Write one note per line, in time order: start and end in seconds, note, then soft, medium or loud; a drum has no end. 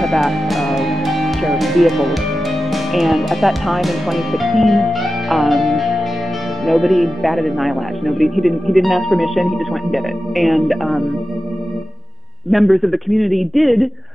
0.00 0.77 G#2 medium
0.00 0.78 D#3 medium
0.00 4.35 D#3 medium
0.00 0.79 G3 medium
0.00 2.16 G#3 medium
0.00 0.78 C4 medium
0.00 4.35 C4 medium
0.00 0.75 D#4 medium
0.00 2.15 D#4 medium
0.00 4.35 C5 medium
0.00 0.51 G5 loud
0.23 1.32 C4 medium
0.23 ride medium
0.50 1.06 G#5 loud
0.50 snare loud
0.50 ride medium
0.50 tambourine medium
0.76 1.07 C4 soft
0.76 1.05 D#4 soft
0.76 1.60 D#4 medium
0.76 ride soft
0.82 1.05 G3 soft
1.04 1.58 D#3 medium
1.04 1.60 G3 medium
1.04 1.88 G4 medium
1.04 1.64 G5 loud
1.04 ride medium
1.08 1.62 C4 medium
1.08 1.63 D#4 medium
1.34 2.43 C4 medium
1.34 kick loud
1.34 ride soft
1.60 2.16 D#3 medium
1.60 2.17 G3 medium
1.60 2.99 D#4 medium
1.60 2.14 C5 loud
1.60 snare loud
1.60 ride medium
1.60 tambourine medium
1.64 2.18 C4 medium
1.64 2.19 D#4 medium
1.89 2.71 G4 medium
1.89 ride soft
2.17 4.39 G#3 medium
2.17 4.37 G#3 medium
2.17 2.45 D5 loud
2.17 kick loud
2.17 ride medium
2.44 3.55 C4 medium
2.44 3.52 D#5 medium
2.44 ride medium
2.72 3.27 G4 medium
2.72 snare loud
2.72 ride medium
2.72 tambourine medium
3.00 3.82 D#4 medium
3.00 ride soft
3.28 4.10 G4 medium
3.28 ride medium
3.56 4.45 C4 medium
3.56 kick loud
3.56 ride soft
3.83 4.45 D#4 medium
3.83 snare loud
3.83 ride medium
3.83 tambourine medium
4.11 4.45 G4 medium
4.11 ride soft
4.39 6.62 A#2 medium
4.39 8.80 F3 medium
4.39 8.80 A#3 medium
4.39 6.59 A4 medium
4.39 8.80 D5 medium
4.39 4.95 F5 loud
4.67 5.78 A#3 medium
4.95 5.51 A4 medium
4.95 5.50 G5 loud
5.23 6.06 D4 medium
5.51 6.33 A4 medium
5.51 8.24 F5 loud
5.79 7.17 A#3 medium
6.06 7.17 D4 medium
6.33 7.17 A4 medium
6.62 8.82 G4 medium
8.84 11.82 F3 medium
8.84 11.82 A3 medium
8.84 11.82 A#3 medium
8.84 11.82 D5 medium
8.84 11.82 A#5 medium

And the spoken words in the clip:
the backs of sheriff's vehicles. And at that time in 2016, um, Nobody batted an eyelash. Nobody. He didn't. He didn't ask permission. He just went and did it. And um, members of the community did,